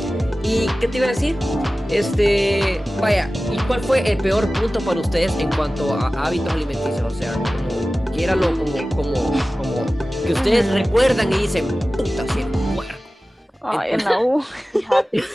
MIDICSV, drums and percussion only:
0, 0, Header, 1, 2, 480
1, 0, Start_track
1, 0, Tempo, 483871
1, 1159, Time_signature, 4, 2, 24, 8
1, 13326, End_track
2, 0, Start_track
2, 0, Title_t, "Drums"
2, 82, Note_on_c, 9, 42, 36
2, 182, Note_off_c, 9, 42, 0
2, 198, Note_on_c, 9, 36, 127
2, 198, Note_on_c, 9, 42, 82
2, 297, Note_off_c, 9, 36, 0
2, 297, Note_off_c, 9, 42, 0
2, 323, Note_on_c, 9, 37, 79
2, 323, Note_on_c, 9, 42, 54
2, 422, Note_off_c, 9, 37, 0
2, 422, Note_off_c, 9, 42, 0
2, 437, Note_on_c, 9, 46, 112
2, 438, Note_on_c, 9, 36, 64
2, 537, Note_off_c, 9, 36, 0
2, 537, Note_off_c, 9, 46, 0
2, 562, Note_on_c, 9, 42, 38
2, 661, Note_off_c, 9, 42, 0
2, 678, Note_on_c, 9, 36, 123
2, 678, Note_on_c, 9, 42, 84
2, 679, Note_on_c, 9, 39, 127
2, 777, Note_off_c, 9, 36, 0
2, 778, Note_off_c, 9, 39, 0
2, 778, Note_off_c, 9, 42, 0
2, 801, Note_on_c, 9, 42, 53
2, 901, Note_off_c, 9, 42, 0
2, 918, Note_on_c, 9, 46, 99
2, 1017, Note_off_c, 9, 46, 0
2, 1042, Note_on_c, 9, 37, 77
2, 1042, Note_on_c, 9, 42, 38
2, 1141, Note_off_c, 9, 37, 0
2, 1141, Note_off_c, 9, 42, 0
2, 1157, Note_on_c, 9, 36, 127
2, 1158, Note_on_c, 9, 42, 76
2, 1257, Note_off_c, 9, 36, 0
2, 1257, Note_off_c, 9, 42, 0
2, 1282, Note_on_c, 9, 42, 53
2, 1381, Note_off_c, 9, 42, 0
2, 1397, Note_on_c, 9, 36, 67
2, 1398, Note_on_c, 9, 46, 115
2, 1496, Note_off_c, 9, 36, 0
2, 1498, Note_off_c, 9, 46, 0
2, 1637, Note_on_c, 9, 36, 127
2, 1639, Note_on_c, 9, 39, 124
2, 1639, Note_on_c, 9, 42, 82
2, 1737, Note_off_c, 9, 36, 0
2, 1738, Note_off_c, 9, 39, 0
2, 1738, Note_off_c, 9, 42, 0
2, 1763, Note_on_c, 9, 42, 52
2, 1862, Note_off_c, 9, 42, 0
2, 1879, Note_on_c, 9, 46, 98
2, 1978, Note_off_c, 9, 46, 0
2, 2003, Note_on_c, 9, 42, 37
2, 2102, Note_off_c, 9, 42, 0
2, 2118, Note_on_c, 9, 36, 123
2, 2118, Note_on_c, 9, 42, 80
2, 2217, Note_off_c, 9, 36, 0
2, 2217, Note_off_c, 9, 42, 0
2, 2242, Note_on_c, 9, 37, 77
2, 2242, Note_on_c, 9, 42, 54
2, 2342, Note_off_c, 9, 37, 0
2, 2342, Note_off_c, 9, 42, 0
2, 2358, Note_on_c, 9, 46, 113
2, 2457, Note_off_c, 9, 46, 0
2, 2598, Note_on_c, 9, 36, 127
2, 2599, Note_on_c, 9, 39, 127
2, 2599, Note_on_c, 9, 42, 79
2, 2697, Note_off_c, 9, 36, 0
2, 2698, Note_off_c, 9, 39, 0
2, 2698, Note_off_c, 9, 42, 0
2, 2723, Note_on_c, 9, 42, 51
2, 2822, Note_off_c, 9, 42, 0
2, 2838, Note_on_c, 9, 46, 99
2, 2938, Note_off_c, 9, 46, 0
2, 2963, Note_on_c, 9, 37, 77
2, 2963, Note_on_c, 9, 42, 37
2, 3062, Note_off_c, 9, 37, 0
2, 3062, Note_off_c, 9, 42, 0
2, 3078, Note_on_c, 9, 36, 122
2, 3079, Note_on_c, 9, 42, 75
2, 3177, Note_off_c, 9, 36, 0
2, 3178, Note_off_c, 9, 42, 0
2, 3203, Note_on_c, 9, 42, 53
2, 3303, Note_off_c, 9, 42, 0
2, 3319, Note_on_c, 9, 46, 114
2, 3418, Note_off_c, 9, 46, 0
2, 3443, Note_on_c, 9, 42, 37
2, 3543, Note_off_c, 9, 42, 0
2, 3558, Note_on_c, 9, 36, 127
2, 3558, Note_on_c, 9, 42, 76
2, 3559, Note_on_c, 9, 39, 122
2, 3657, Note_off_c, 9, 36, 0
2, 3658, Note_off_c, 9, 39, 0
2, 3658, Note_off_c, 9, 42, 0
2, 3680, Note_on_c, 9, 42, 52
2, 3779, Note_off_c, 9, 42, 0
2, 3796, Note_on_c, 9, 46, 96
2, 3896, Note_off_c, 9, 46, 0
2, 3923, Note_on_c, 9, 42, 36
2, 4022, Note_off_c, 9, 42, 0
2, 4038, Note_on_c, 9, 36, 121
2, 4038, Note_on_c, 9, 42, 77
2, 4137, Note_off_c, 9, 36, 0
2, 4138, Note_off_c, 9, 42, 0
2, 4161, Note_on_c, 9, 37, 81
2, 4161, Note_on_c, 9, 42, 51
2, 4260, Note_off_c, 9, 37, 0
2, 4260, Note_off_c, 9, 42, 0
2, 4278, Note_on_c, 9, 36, 63
2, 4278, Note_on_c, 9, 46, 108
2, 4377, Note_off_c, 9, 36, 0
2, 4377, Note_off_c, 9, 46, 0
2, 4401, Note_on_c, 9, 42, 37
2, 4500, Note_off_c, 9, 42, 0
2, 4517, Note_on_c, 9, 39, 119
2, 4517, Note_on_c, 9, 42, 78
2, 4518, Note_on_c, 9, 36, 123
2, 4616, Note_off_c, 9, 39, 0
2, 4616, Note_off_c, 9, 42, 0
2, 4617, Note_off_c, 9, 36, 0
2, 4641, Note_on_c, 9, 42, 51
2, 4740, Note_off_c, 9, 42, 0
2, 4757, Note_on_c, 9, 46, 98
2, 4856, Note_off_c, 9, 46, 0
2, 4880, Note_on_c, 9, 37, 78
2, 4880, Note_on_c, 9, 42, 36
2, 4979, Note_off_c, 9, 37, 0
2, 4979, Note_off_c, 9, 42, 0
2, 4996, Note_on_c, 9, 42, 77
2, 4998, Note_on_c, 9, 36, 120
2, 5095, Note_off_c, 9, 42, 0
2, 5097, Note_off_c, 9, 36, 0
2, 5121, Note_on_c, 9, 42, 52
2, 5221, Note_off_c, 9, 42, 0
2, 5236, Note_on_c, 9, 46, 110
2, 5238, Note_on_c, 9, 36, 63
2, 5336, Note_off_c, 9, 46, 0
2, 5337, Note_off_c, 9, 36, 0
2, 5360, Note_on_c, 9, 42, 37
2, 5459, Note_off_c, 9, 42, 0
2, 5477, Note_on_c, 9, 39, 118
2, 5477, Note_on_c, 9, 42, 79
2, 5478, Note_on_c, 9, 36, 122
2, 5576, Note_off_c, 9, 42, 0
2, 5577, Note_off_c, 9, 36, 0
2, 5577, Note_off_c, 9, 39, 0
2, 5601, Note_on_c, 9, 42, 50
2, 5701, Note_off_c, 9, 42, 0
2, 5717, Note_on_c, 9, 46, 93
2, 5816, Note_off_c, 9, 46, 0
2, 5841, Note_on_c, 9, 42, 36
2, 5940, Note_off_c, 9, 42, 0
2, 5958, Note_on_c, 9, 36, 120
2, 5959, Note_on_c, 9, 42, 81
2, 6057, Note_off_c, 9, 36, 0
2, 6058, Note_off_c, 9, 42, 0
2, 6083, Note_on_c, 9, 37, 83
2, 6083, Note_on_c, 9, 42, 53
2, 6183, Note_off_c, 9, 37, 0
2, 6183, Note_off_c, 9, 42, 0
2, 6200, Note_on_c, 9, 46, 107
2, 6299, Note_off_c, 9, 46, 0
2, 6438, Note_on_c, 9, 36, 121
2, 6440, Note_on_c, 9, 39, 118
2, 6440, Note_on_c, 9, 42, 80
2, 6537, Note_off_c, 9, 36, 0
2, 6539, Note_off_c, 9, 42, 0
2, 6540, Note_off_c, 9, 39, 0
2, 6563, Note_on_c, 9, 42, 51
2, 6663, Note_off_c, 9, 42, 0
2, 6679, Note_on_c, 9, 46, 94
2, 6778, Note_off_c, 9, 46, 0
2, 6802, Note_on_c, 9, 37, 81
2, 6802, Note_on_c, 9, 42, 36
2, 6902, Note_off_c, 9, 37, 0
2, 6902, Note_off_c, 9, 42, 0
2, 6918, Note_on_c, 9, 36, 113
2, 6918, Note_on_c, 9, 42, 78
2, 7017, Note_off_c, 9, 42, 0
2, 7018, Note_off_c, 9, 36, 0
2, 7042, Note_on_c, 9, 42, 54
2, 7141, Note_off_c, 9, 42, 0
2, 7159, Note_on_c, 9, 46, 107
2, 7258, Note_off_c, 9, 46, 0
2, 7283, Note_on_c, 9, 42, 38
2, 7382, Note_off_c, 9, 42, 0
2, 7398, Note_on_c, 9, 42, 82
2, 7399, Note_on_c, 9, 36, 118
2, 7399, Note_on_c, 9, 39, 120
2, 7497, Note_off_c, 9, 42, 0
2, 7498, Note_off_c, 9, 36, 0
2, 7498, Note_off_c, 9, 39, 0
2, 7523, Note_on_c, 9, 42, 52
2, 7622, Note_off_c, 9, 42, 0
2, 7639, Note_on_c, 9, 46, 88
2, 7738, Note_off_c, 9, 46, 0
2, 7762, Note_on_c, 9, 42, 37
2, 7862, Note_off_c, 9, 42, 0
2, 7878, Note_on_c, 9, 42, 81
2, 7879, Note_on_c, 9, 36, 115
2, 7977, Note_off_c, 9, 42, 0
2, 7978, Note_off_c, 9, 36, 0
2, 8002, Note_on_c, 9, 37, 86
2, 8002, Note_on_c, 9, 42, 53
2, 8101, Note_off_c, 9, 37, 0
2, 8101, Note_off_c, 9, 42, 0
2, 8119, Note_on_c, 9, 36, 61
2, 8119, Note_on_c, 9, 46, 104
2, 8218, Note_off_c, 9, 36, 0
2, 8218, Note_off_c, 9, 46, 0
2, 8244, Note_on_c, 9, 42, 38
2, 8343, Note_off_c, 9, 42, 0
2, 8358, Note_on_c, 9, 42, 82
2, 8359, Note_on_c, 9, 36, 116
2, 8359, Note_on_c, 9, 39, 117
2, 8458, Note_off_c, 9, 36, 0
2, 8458, Note_off_c, 9, 39, 0
2, 8458, Note_off_c, 9, 42, 0
2, 8483, Note_on_c, 9, 42, 53
2, 8582, Note_off_c, 9, 42, 0
2, 8598, Note_on_c, 9, 46, 93
2, 8697, Note_off_c, 9, 46, 0
2, 8721, Note_on_c, 9, 37, 85
2, 8721, Note_on_c, 9, 42, 38
2, 8820, Note_off_c, 9, 37, 0
2, 8820, Note_off_c, 9, 42, 0
2, 8839, Note_on_c, 9, 36, 114
2, 8839, Note_on_c, 9, 42, 82
2, 8938, Note_off_c, 9, 36, 0
2, 8938, Note_off_c, 9, 42, 0
2, 8963, Note_on_c, 9, 42, 57
2, 9063, Note_off_c, 9, 42, 0
2, 9078, Note_on_c, 9, 46, 105
2, 9079, Note_on_c, 9, 36, 59
2, 9177, Note_off_c, 9, 46, 0
2, 9178, Note_off_c, 9, 36, 0
2, 9203, Note_on_c, 9, 42, 41
2, 9302, Note_off_c, 9, 42, 0
2, 9318, Note_on_c, 9, 42, 85
2, 9319, Note_on_c, 9, 36, 118
2, 9319, Note_on_c, 9, 39, 118
2, 9417, Note_off_c, 9, 42, 0
2, 9418, Note_off_c, 9, 36, 0
2, 9418, Note_off_c, 9, 39, 0
2, 9444, Note_on_c, 9, 42, 54
2, 9543, Note_off_c, 9, 42, 0
2, 9559, Note_on_c, 9, 46, 90
2, 9659, Note_off_c, 9, 46, 0
2, 9683, Note_on_c, 9, 42, 39
2, 9782, Note_off_c, 9, 42, 0
2, 9799, Note_on_c, 9, 36, 119
2, 9799, Note_on_c, 9, 42, 84
2, 9898, Note_off_c, 9, 36, 0
2, 9898, Note_off_c, 9, 42, 0
2, 9923, Note_on_c, 9, 37, 87
2, 9923, Note_on_c, 9, 42, 56
2, 10022, Note_off_c, 9, 37, 0
2, 10022, Note_off_c, 9, 42, 0
2, 10039, Note_on_c, 9, 46, 101
2, 10138, Note_off_c, 9, 46, 0
2, 10279, Note_on_c, 9, 36, 113
2, 10279, Note_on_c, 9, 39, 120
2, 10279, Note_on_c, 9, 42, 83
2, 10378, Note_off_c, 9, 36, 0
2, 10378, Note_off_c, 9, 42, 0
2, 10379, Note_off_c, 9, 39, 0
2, 10403, Note_on_c, 9, 42, 57
2, 10502, Note_off_c, 9, 42, 0
2, 10519, Note_on_c, 9, 46, 91
2, 10618, Note_off_c, 9, 46, 0
2, 10644, Note_on_c, 9, 37, 86
2, 10644, Note_on_c, 9, 42, 38
2, 10743, Note_off_c, 9, 37, 0
2, 10743, Note_off_c, 9, 42, 0
2, 10759, Note_on_c, 9, 36, 113
2, 10759, Note_on_c, 9, 42, 86
2, 10858, Note_off_c, 9, 36, 0
2, 10859, Note_off_c, 9, 42, 0
2, 10882, Note_on_c, 9, 42, 57
2, 10982, Note_off_c, 9, 42, 0
2, 10999, Note_on_c, 9, 46, 108
2, 11098, Note_off_c, 9, 46, 0
2, 11123, Note_on_c, 9, 42, 39
2, 11222, Note_off_c, 9, 42, 0
2, 11239, Note_on_c, 9, 36, 116
2, 11239, Note_on_c, 9, 39, 123
2, 11239, Note_on_c, 9, 42, 88
2, 11338, Note_off_c, 9, 36, 0
2, 11338, Note_off_c, 9, 42, 0
2, 11339, Note_off_c, 9, 39, 0
2, 11362, Note_on_c, 9, 42, 56
2, 11461, Note_off_c, 9, 42, 0
2, 11479, Note_on_c, 9, 46, 89
2, 11578, Note_off_c, 9, 46, 0
2, 11602, Note_on_c, 9, 37, 63
2, 11602, Note_on_c, 9, 42, 39
2, 11701, Note_off_c, 9, 37, 0
2, 11701, Note_off_c, 9, 42, 0
2, 11719, Note_on_c, 9, 36, 118
2, 11719, Note_on_c, 9, 42, 87
2, 11818, Note_off_c, 9, 36, 0
2, 11818, Note_off_c, 9, 42, 0
2, 11843, Note_on_c, 9, 37, 86
2, 11843, Note_on_c, 9, 42, 58
2, 11942, Note_off_c, 9, 37, 0
2, 11942, Note_off_c, 9, 42, 0
2, 11958, Note_on_c, 9, 46, 102
2, 11959, Note_on_c, 9, 36, 61
2, 12057, Note_off_c, 9, 46, 0
2, 12058, Note_off_c, 9, 36, 0
2, 12081, Note_on_c, 9, 42, 41
2, 12181, Note_off_c, 9, 42, 0
2, 12197, Note_on_c, 9, 42, 86
2, 12198, Note_on_c, 9, 39, 127
2, 12199, Note_on_c, 9, 36, 116
2, 12296, Note_off_c, 9, 42, 0
2, 12297, Note_off_c, 9, 39, 0
2, 12298, Note_off_c, 9, 36, 0
2, 12321, Note_on_c, 9, 42, 58
2, 12420, Note_off_c, 9, 42, 0
2, 12437, Note_on_c, 9, 49, 89
2, 12438, Note_on_c, 9, 36, 114
2, 12536, Note_off_c, 9, 49, 0
2, 12537, Note_off_c, 9, 36, 0
2, 13326, End_track
0, 0, End_of_file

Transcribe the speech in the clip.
¿Y qué te iba a decir? Este, vaya, ¿y cuál fue el peor punto para ustedes en cuanto a hábitos alimenticios? O sea, como, que era lo, como, como, como, que ustedes recuerdan y dicen, puta, si era un puerco. Ay, en la U.